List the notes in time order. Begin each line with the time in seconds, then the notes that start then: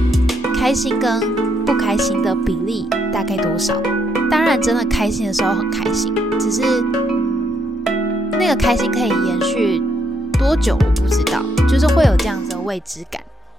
Already playing: B1 B3 D#4 F#4
0.14 B1, closed hi-hat
0.29 snare
0.44 A3 C#4 E4 B4
0.91 A3 C#4 E4 A4
1.22 G#4
1.37 A3 C#4 E4 A4
1.68 B3 C#4 E4 B4
1.99 C#5
2.14 B3 C#4 E4
2.92 G#3 E4 F#4 E5
3.38 G#3 E4 F#4 D#5
3.69 C#5
3.84 G#3 E4 F#4 B4
4.15 B3 C#4 E4 B4
4.46 C#5
4.61 B3 C#4 E4
5.39 A3 C#4 E4 B4
5.85 A3 C#4 E4 A4
6.16 G#4
6.32 A3 C#4 E4 A4
6.63 B3 C#4 E4 B4
6.94 C#5
7.09 B3 C#4 E4
7.86 G#3 E4 F#4 E5
8.33 G#3 E4 F#4 D#5
8.64 C#5
8.79 G#3 E4 F#4 B4
9.10 B3 C#4 E4 B4
9.41 C#5
9.56 B3 C#4 E4
10.34 A1 A3 C#4 E4 B4, kick, closed hi-hat
10.65 closed hi-hat
10.80 B1 A3 C#4 E4 A4, kick
10.96 closed hi-hat
11.11 G#4
11.26 A3 C#4 E4 A4, snare, closed hi-hat
11.57 C#2 B3 C#4 E4 B4, closed hi-hat
11.89 C#5, closed hi-hat
12.04 B1 B3 C#4 E4, kick
12.19 cross-stick, snare, closed hi-hat
12.51 closed hi-hat